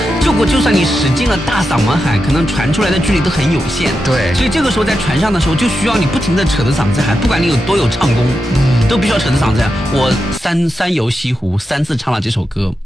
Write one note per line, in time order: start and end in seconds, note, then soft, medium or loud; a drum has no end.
0.00 0.18 A#1 loud
0.00 0.20 A#2 medium
0.00 0.21 A#2 medium
0.00 0.20 D3 medium
0.00 0.20 F3 medium
0.00 0.21 F3 medium
0.00 0.20 A#3 medium
0.00 0.22 A#3 medium
0.00 0.20 D4 medium
0.09 0.21 E4 loud
0.21 0.45 D2 medium
0.21 0.71 D3 loud
0.21 0.48 F#3 loud
0.21 0.46 A3 loud
0.21 0.46 D4 loud
0.21 kick loud
0.21 open hi-hat medium
0.47 0.70 D2 medium
0.47 0.72 F#3 medium
0.47 0.73 A3 medium
0.47 0.73 D4 medium
0.47 kick medium
0.47 open hi-hat medium
0.72 0.97 D2 medium
0.72 1.23 D3 loud
0.72 1.00 F#3 loud
0.72 0.99 A3 loud
0.72 0.97 D4 loud
0.72 snare loud
0.72 open hi-hat medium
0.98 1.22 D2 medium
0.98 1.25 F#3 medium
0.98 1.24 A3 medium
0.98 1.24 D4 medium
0.98 open hi-hat medium
1.04 1.25 D3 medium
1.25 1.48 G1 medium
1.25 1.76 G2 medium
1.25 1.77 D3 medium
1.25 1.77 G3 medium
1.25 1.78 B3 medium
1.25 1.78 D4 medium
1.25 kick medium
1.25 crash medium
1.51 1.74 G1 medium
1.51 closed hi-hat soft
1.78 2.00 G1 medium
1.78 2.30 G2 medium
1.78 2.30 D3 medium
1.78 2.04 G3 medium
1.78 2.04 B3 medium
1.78 2.02 D4 medium
1.78 snare loud
1.78 closed hi-hat medium
2.03 2.26 G1 medium
2.03 2.56 G3 soft
2.03 2.55 B3 medium
2.03 2.54 D4 medium
2.03 closed hi-hat soft
2.29 2.53 G1 medium
2.29 kick medium
2.29 closed hi-hat medium
2.55 2.78 G1 medium
2.55 2.81 G3 soft
2.55 2.82 B3 medium
2.55 2.82 D4 medium
2.55 closed hi-hat medium
2.81 3.04 E1 medium
2.81 3.07 D3 medium
2.81 3.07 G3 medium
2.81 3.07 B3 medium
2.81 3.07 D4 medium
2.81 snare medium
2.81 closed hi-hat medium
3.08 3.31 F1 medium
3.08 3.33 F2 medium
3.08 3.34 C3 medium
3.08 3.34 F3 medium
3.08 3.35 A3 medium
3.08 3.35 C4 medium
3.08 kick medium
3.08 closed hi-hat medium
3.34 3.56 F1 medium
3.34 3.85 F2 medium
3.34 3.85 C3 medium
3.34 3.86 F3 medium
3.34 3.86 A3 medium
3.34 3.87 C4 medium
3.34 closed hi-hat medium
3.60 3.83 F1 medium
3.60 closed hi-hat medium
3.86 4.09 F1 medium
3.86 4.38 F2 medium
3.86 4.39 C3 medium
3.86 4.13 F3 medium
3.86 4.12 A3 medium
3.86 4.11 C4 medium
3.86 snare loud
3.86 closed hi-hat medium
4.12 4.35 F1 medium
4.12 4.65 F3 medium
4.12 4.64 A3 medium
4.12 4.63 C4 medium
4.12 closed hi-hat medium
4.37 4.60 F1 medium
4.37 kick medium
4.37 closed hi-hat medium
4.64 4.86 F1 medium
4.64 4.90 F3 soft
4.64 4.91 A3 medium
4.64 4.91 C4 medium
4.64 closed hi-hat medium
4.89 5.35 F1 medium
4.89 5.15 F2 medium
4.89 5.41 C3 medium
4.89 5.42 F3 medium
4.89 5.42 A3 medium
4.89 5.42 C4 medium
4.89 snare loud
4.89 closed hi-hat medium
5.17 closed hi-hat medium
5.42 5.65 G1 medium
5.42 5.93 G2 medium
5.42 5.94 D3 medium
5.42 5.94 G3 medium
5.42 5.95 B3 medium
5.42 5.96 D4 medium
5.42 kick loud
5.42 closed hi-hat medium
5.68 5.91 G1 medium
5.68 closed hi-hat medium
5.93 6.16 G1 medium
5.93 6.47 G2 medium
5.93 6.47 D3 medium
5.93 6.20 G3 medium
5.93 6.19 B3 medium
5.93 6.19 D4 loud
5.93 snare loud
5.93 closed hi-hat medium
6.20 6.43 G1 medium
6.20 6.74 G3 medium
6.20 6.73 B3 medium
6.20 6.73 D4 medium
6.20 closed hi-hat medium
6.46 6.69 G1 medium
6.46 kick medium
6.46 closed hi-hat medium
6.71 6.94 G1 medium
6.71 7.00 B3 medium
6.71 7.01 D4 medium
6.71 closed hi-hat medium
6.76 7.00 G3 medium
6.99 7.21 A1 medium
6.99 7.24 D3 medium
6.99 7.24 G3 medium
6.99 7.25 B3 medium
6.99 7.25 D4 medium
6.99 snare medium
6.99 closed hi-hat medium
7.24 7.47 A#1 medium
7.24 7.50 A#2 medium
7.24 7.51 D3 medium
7.24 7.52 F3 medium
7.24 7.52 A#3 medium
7.24 7.53 D4 medium
7.24 kick loud
7.24 closed hi-hat medium
7.49 7.72 A#1 medium
7.49 8.02 A#2 medium
7.49 8.03 D3 medium
7.49 8.03 F3 medium
7.49 8.04 A#3 medium
7.49 closed hi-hat medium
7.53 8.05 D4 medium
7.76 7.99 A#1 medium
7.76 closed hi-hat soft
8.01 8.24 A#1 medium
8.01 8.55 A#2 medium
8.01 8.56 D3 medium
8.01 8.29 F3 medium
8.01 8.29 A#3 medium
8.01 8.28 D4 loud
8.01 snare loud
8.01 closed hi-hat medium
8.28 8.51 A#1 medium
8.28 8.82 F3 medium
8.28 8.81 A#3 medium
8.28 8.80 D4 medium
8.28 closed hi-hat medium
8.42 snare soft
8.55 8.78 A#1 medium
8.55 kick medium
8.55 closed hi-hat medium
8.81 9.04 A#1 medium
8.81 9.07 F3 medium
8.81 9.08 A#3 medium
8.81 9.08 D4 medium
8.81 kick medium
8.81 closed hi-hat medium
9.07 9.52 A#1 medium
9.07 9.32 A#2 medium
9.07 9.58 D3 medium
9.07 9.58 F3 medium
9.07 9.58 A#3 medium
9.07 9.59 D4 medium
9.07 snare soft
9.33 mid tom medium
9.46 floor tom medium
9.59 9.82 G1 medium
9.59 10.09 G2 medium
9.59 10.10 D3 medium
9.59 10.11 G3 medium
9.59 10.11 B3 medium
9.59 10.11 D4 medium
9.59 kick medium
9.59 closed hi-hat medium
9.85 10.07 G1 medium
9.85 closed hi-hat medium
10.10 10.34 G1 medium
10.10 10.38 G2 medium
10.10 10.38 D3 medium
10.10 10.37 G3 medium
10.10 10.36 B3 medium
10.10 10.36 D4 medium
10.10 snare loud
10.10 closed hi-hat medium